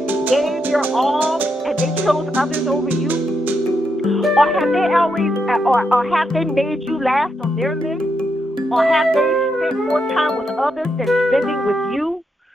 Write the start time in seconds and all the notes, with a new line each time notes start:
Already playing: D5 E5
0.08 G4 A5, maracas
0.27 G4 E5, maracas
0.46 D5
0.64 C4 C5, maracas
0.83 C5 G5, maracas
1.02 E5
1.21 D5 E5, maracas
1.40 C5 D5 G5, maracas
1.60 D5
1.78 E3 F#5, maracas
1.97 E3 F#4 G4, maracas
2.34 B3 C4, maracas
2.53 B3 G4, maracas
2.72 F#4
2.91 E3 E4, maracas
3.10 E4 B4, maracas
3.28 G4
3.47 F#4 G4, maracas
3.66 E4 F#4
3.85 F#4
4.04 G3 A4
4.23 B4 D5
4.61 D4 B4
4.98 A4
5.17 G3 G4
5.36 B4
5.55 G4
5.74 B4
5.93 B4
6.30 E3
6.49 G4
6.87 B3
7.43 E3
7.62 G4
7.81 E4
8.00 G4
8.20 G4
8.57 C4
8.76 E5
9.14 G4 C5
9.53 B4
9.71 C4 A4
9.90 E5
10.09 C5
10.29 E5
10.48 E5
10.85 E3
11.04 G4 B4
11.42 B3 G4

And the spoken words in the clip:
gave your all, and they chose others over you? Or have they always, or, or have they made you last on their list? Or have they spent more time with others than spending with you?